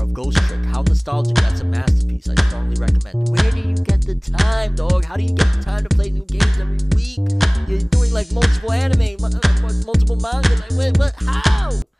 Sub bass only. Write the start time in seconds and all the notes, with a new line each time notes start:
Already playing: A#1
0.24 A#1
0.49 A#1
1.12 A#2
1.49 F2
1.62 F2
1.88 A#1
2.25 A#1
2.50 A#1
3.14 A#2
3.51 F2
3.64 F2
3.89 F1
4.27 F1
4.52 F1
5.15 F2
5.53 C2
5.66 G1
5.91 G1
6.29 G1
6.54 G1
7.17 G2
7.55 D2
7.67 A1
7.93 A#1
8.30 A#1
8.68 F2
9.19 A#1
9.44 A#1
9.94 A#1
10.32 A#1
10.70 F2
11.20 A#1
11.46 F#1